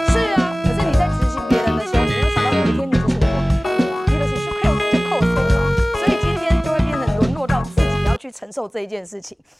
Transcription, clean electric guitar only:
0.07 0.21 A#3 medium
0.07 0.22 E4 medium
0.07 0.22 G#4 medium
0.07 0.22 C#5 medium
0.23 0.35 A#3 medium
0.23 0.35 E4 medium
0.23 0.35 G#4 medium
0.23 0.35 D#5 medium
0.51 muted clean electric guitar stroke medium
0.80 0.92 A#3 medium
0.80 0.93 E4 medium
0.80 0.93 G#4 medium
0.80 0.93 C#5 medium
0.93 1.10 A#3 medium
0.93 1.11 D#4 loud
0.93 1.11 F#4 medium
0.93 1.11 C#5 loud
1.22 muted clean electric guitar stroke medium
1.37 1.50 A#3 medium
1.37 1.50 D#4 medium
1.37 1.49 F#4 medium
1.37 1.49 C#5 medium
1.51 1.77 A#3 medium
1.51 1.77 D#4 medium
1.51 1.77 F#4 loud
1.51 1.78 D#5 medium
1.79 muted clean electric guitar stroke soft
1.93 muted clean electric guitar stroke soft
2.08 muted clean electric guitar stroke soft
2.23 muted clean electric guitar stroke soft
2.36 2.50 A#3 medium
2.36 2.50 D#4 medium
2.36 2.50 F#4 medium
2.36 2.49 D#5 medium
2.50 2.63 A#3 medium
2.50 2.63 D#4 medium
2.50 2.63 F#4 medium
2.50 2.63 D#5 medium
2.64 muted clean electric guitar stroke soft
2.79 muted clean electric guitar stroke medium
2.92 3.10 A#3 medium
2.92 3.07 D#4 medium
2.92 3.07 F#4 medium
2.92 3.06 C#5 medium
3.07 muted clean electric guitar stroke soft
3.21 3.38 A#3 medium
3.21 3.39 E4 medium
3.21 3.39 G#4 medium
3.21 3.39 C#5 medium
3.50 muted clean electric guitar stroke soft
3.65 3.77 A#3 medium
3.65 3.77 E4 medium
3.65 3.77 G#4 medium
3.65 3.77 D#5 medium
3.79 4.05 A#3 medium
3.79 4.05 E4 medium
3.79 4.05 G#4 medium
3.79 4.06 C#5 medium
4.08 muted clean electric guitar stroke soft
4.22 muted clean electric guitar stroke soft
4.36 muted clean electric guitar stroke soft
4.51 muted clean electric guitar stroke soft
4.65 4.78 A#3 medium
4.65 4.78 E4 medium
4.65 4.79 G#4 medium
4.65 4.79 C#5 medium
4.80 4.92 A#3 medium
4.80 4.92 E4 medium
4.80 4.92 G#4 medium
4.80 4.92 D#5 medium
5.08 muted clean electric guitar stroke medium
5.37 5.49 A#3 medium
5.37 5.49 E4 medium
5.37 5.49 G#4 medium
5.37 5.50 C#5 medium
5.50 5.67 A#3 medium
5.50 5.67 E4 medium
5.50 5.67 G#4 medium
5.50 5.67 C#5 loud
5.79 muted clean electric guitar stroke medium
5.94 6.06 A#3 medium
5.94 6.06 E4 medium
5.94 6.06 G#4 medium
5.94 6.06 C#5 medium
6.07 6.34 A#3 medium
6.07 6.34 E4 medium
6.07 6.34 G#4 medium
6.07 6.34 D#5 medium
6.50 muted clean electric guitar stroke soft
6.64 muted clean electric guitar stroke soft
6.79 muted clean electric guitar stroke medium
6.92 7.06 A#3 medium
6.92 7.06 E4 medium
6.92 7.06 G#4 medium
6.92 7.06 D#5 medium
7.07 7.20 A#3 medium
7.07 7.20 E4 medium
7.07 7.20 G#4 medium
7.07 7.19 D#5 medium
7.36 muted clean electric guitar stroke soft
7.49 7.66 A#3 medium
7.49 7.64 E4 medium
7.49 7.64 G#4 loud
7.49 7.63 C#5 medium
7.64 muted clean electric guitar stroke soft
7.77 7.95 A#3 loud
7.77 7.95 E4 loud
7.77 7.95 G#4 loud
7.77 7.95 C#5 medium
8.06 muted clean electric guitar stroke soft

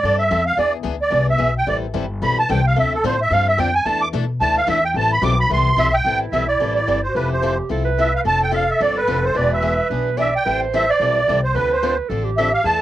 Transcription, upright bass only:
0.03 0.30 G2 medium
0.31 0.56 F2 loud
0.57 0.84 E2 medium
0.84 1.11 D2 medium
1.12 1.39 C2 medium
1.40 1.66 B1 medium
1.67 1.94 A1 medium
1.94 2.21 G1 medium
2.22 2.48 B1 medium
2.50 2.76 C2 loud
2.76 3.03 D2 medium
3.03 3.30 A2 loud
3.31 3.57 G2 medium
3.58 3.85 F2 loud
3.85 4.12 E2 medium
4.13 4.40 B2 medium
4.40 4.67 D2 medium
4.68 4.94 E2 loud
4.94 5.21 A1 medium
5.22 5.49 B1 loud
5.50 5.76 C2 medium
5.77 6.04 B1 loud
6.05 6.27 A1 medium
6.32 6.56 B1 medium
6.60 6.83 A1 medium
6.88 7.11 G1 medium
7.15 7.59 F1 medium
7.70 8.14 C2 medium
8.25 8.69 F1 medium
8.80 9.04 G1 medium
9.08 9.31 F1 medium
9.35 9.79 E1 medium
9.90 10.34 B1 medium
10.46 10.90 A1 medium
11.00 11.23 B1 medium
11.28 11.52 C2 medium
11.55 11.99 D2 medium
12.10 12.54 A1 medium
12.64 12.81 E2 medium

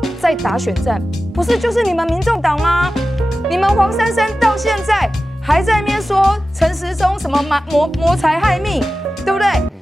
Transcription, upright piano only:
0.03 0.09 F#4 medium
0.27 0.96 F4 medium
0.76 3.65 G#3 soft
0.76 3.65 C4 soft
0.76 3.65 D#4 medium
2.59 2.97 G#4 medium
2.95 3.21 C5 loud
3.20 3.45 A#4 medium
3.44 3.67 C#5 loud
3.68 5.50 F#3 medium
3.68 5.50 C#4 soft
3.68 5.51 F4 medium
3.68 3.94 C5 medium
3.93 4.16 A#4 medium
4.18 4.43 C#5 medium
4.43 4.67 C5 loud
4.67 5.36 C#5 loud
5.52 5.85 F#3 medium
5.52 5.85 C#4 soft
5.52 5.85 F4 medium
7.71 8.77 F3 medium
7.71 8.77 C4 soft
7.71 8.77 D#4 medium
8.44 8.82 C5 medium
8.81 9.06 D#5 medium
9.05 9.30 C#5 medium
9.29 9.55 F5 medium
9.53 9.69 F#3 medium
9.53 9.69 C#4 medium
9.53 9.69 F4 medium
9.53 9.69 D#5 loud

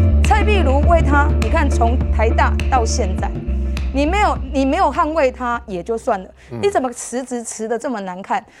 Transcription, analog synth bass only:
0.12 2.57 D2 loud
2.59 3.16 D2 medium
3.47 4.04 C2 medium
4.07 6.39 C2 medium
6.41 6.98 C2 medium
7.00 7.32 G1 medium
7.30 7.56 E2 medium
7.59 7.86 C2 medium

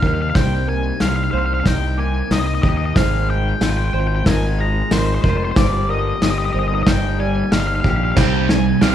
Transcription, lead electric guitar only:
0.07 0.14 F5 medium
0.14 0.21 F5 medium
0.22 0.29 F5 medium
0.30 0.36 F5 medium
0.36 0.68 G5 medium
0.69 1.01 G#5 medium
1.01 1.08 F5 medium
1.08 1.16 F5 medium
1.16 1.23 F5 medium
1.24 1.31 F5 medium
1.31 1.38 F5 medium
1.38 1.45 F5 medium
1.46 1.53 F5 medium
1.54 1.60 F5 medium
1.60 1.67 F5 medium
1.67 1.99 G5 medium
1.99 2.32 G#5 medium
2.32 2.39 D#5 medium
2.40 2.46 D#5 medium
2.47 2.54 D#5 medium
2.55 2.62 D#5 medium
2.62 2.68 D#5 medium
2.69 2.76 D#5 medium
2.77 2.85 D#5 medium
2.86 2.93 D#5 medium
2.97 3.30 F5 medium
3.30 3.61 G5 medium
3.62 3.69 G5 loud
3.70 3.77 G5 medium
3.77 3.85 G5 medium
3.85 3.93 G5 medium
3.93 3.99 G5 medium
4.00 4.07 G5 medium
4.07 4.15 G5 medium
4.15 4.23 G5 medium
4.28 4.61 G#5 medium
4.61 4.90 A#5 medium
4.92 4.99 C5 medium
4.99 5.06 C5 medium
5.06 5.14 C5 medium
5.15 5.22 C5 medium
5.22 5.29 C5 medium
5.30 5.37 C5 medium
5.37 5.44 C5 medium
5.44 5.51 C5 medium
5.51 5.57 C5 medium
5.57 5.90 D5 medium
5.90 6.22 D#5 medium
6.23 6.30 D#5 medium
6.31 6.38 D#5 medium
6.38 6.45 D#5 medium
6.45 6.52 D#5 medium
6.53 6.59 D#5 medium
6.59 6.66 D#5 medium
6.68 6.74 D#5 medium
6.75 6.82 D#5 medium
6.83 6.90 D#5 medium
6.88 7.20 G5 medium
7.20 7.52 G#5 medium
7.53 7.59 F5 medium
7.60 7.67 F5 medium
7.67 7.75 F5 medium
7.75 7.81 F5 medium
7.81 7.88 F5 medium
7.90 7.96 F5 medium
7.97 8.04 F5 medium
8.04 8.11 F5 medium
8.12 8.17 F5 medium
8.17 8.47 G5 medium
8.50 8.82 G#5 medium
8.82 8.89 F5 medium
8.90 8.94 F5 medium

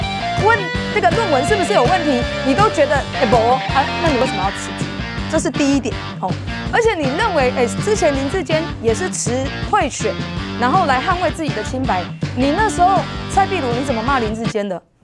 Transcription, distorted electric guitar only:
0.00 0.19 G2 medium
0.00 0.19 G3 loud
0.19 0.37 A#2 medium
0.19 0.38 A#3 loud
0.37 0.53 G2 medium
0.56 muted distorted electric guitar stroke medium
0.74 0.92 G2 medium
0.74 0.93 G3 loud
0.93 1.08 G2 medium
1.10 1.48 A#2 medium
1.10 1.48 A#3 loud
1.49 1.66 G2 medium
1.49 1.67 G3 loud
1.67 muted distorted electric guitar stroke medium
1.84 2.21 A#2 loud
1.84 2.22 A#3 loud
2.22 2.58 C#3 medium
2.22 2.59 C#4 loud
2.58 3.13 G2 medium
2.58 3.14 G3 loud
3.13 3.32 A#2 medium
3.13 3.32 A#3 loud
3.31 3.47 G2 medium
3.50 muted distorted electric guitar stroke medium
3.68 4.06 F2 medium
3.68 4.06 F3 loud
4.05 4.23 C3 medium
4.05 4.24 C4 loud
4.24 4.42 D3 medium
4.24 4.43 D4 loud
4.43 4.98 G2 medium
4.43 4.99 G3 medium
4.99 5.17 A#2 medium
4.99 5.17 A#3 loud
5.16 5.34 G2 medium
5.16 5.36 G3 medium
5.35 muted distorted electric guitar stroke medium
5.54 5.73 D3 medium
5.54 5.73 D4 medium
5.72 5.88 G2 medium
5.90 6.09 G2 medium
5.90 6.10 G3 medium
6.10 muted distorted electric guitar stroke medium
6.28 6.43 G2 medium
6.47 6.65 A#2 medium
6.47 6.66 A#3 medium
6.67 muted distorted electric guitar stroke medium
7.03 7.40 F3 medium
7.03 7.40 F4 medium
7.41 7.96 G2 medium
7.41 7.96 G3 medium
7.95 8.14 A#2 medium
7.95 8.14 A#3 loud
8.14 8.32 G2 medium
8.14 8.33 G3 medium
8.33 muted distorted electric guitar stroke soft
8.50 8.69 D3 medium
8.50 8.70 D4 loud
8.70 8.85 G2 medium
8.88 9.06 G2 medium
8.88 9.07 G3 medium
9.07 muted distorted electric guitar stroke medium
9.26 9.41 G2 medium
9.45 9.63 A#2 medium
9.45 9.63 A#3 loud
9.63 muted distorted electric guitar stroke medium
10.00 10.37 F3 medium
10.00 10.37 F4 medium
10.37 10.92 G2 medium
10.37 10.93 G3 medium
10.92 11.11 A#2 medium
10.92 11.11 A#3 medium
11.11 11.29 G2 medium
11.11 11.30 G3 medium
11.31 muted distorted electric guitar stroke medium
11.48 11.67 D3 medium
11.48 11.67 D4 medium
11.68 11.82 G2 medium
11.85 12.03 G2 medium
11.85 12.04 G3 medium
12.05 muted distorted electric guitar stroke soft
12.22 12.37 G2 medium
12.40 12.59 A#2 medium
12.40 12.59 A#3 medium
12.59 12.96 D3 medium
12.59 12.97 D4 medium
12.97 13.31 G2 medium
12.97 13.32 G3 loud
13.32 13.88 G2 medium
13.32 13.89 G3 medium
13.89 14.07 A#2 medium
13.89 14.07 A#3 medium
14.07 14.25 G2 medium
14.07 14.26 G3 medium
14.26 muted distorted electric guitar stroke soft
14.44 14.52 D3 medium
14.44 14.52 D4 medium

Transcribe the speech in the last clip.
问这个论文是不是有问题，你都觉得哎不啊，那你为什么要辞职？这是第一点哦。而且你认为哎，之前林志坚也是辞退选，然后来捍卫自己的清白。你那时候蔡壁如你怎么骂林志坚的？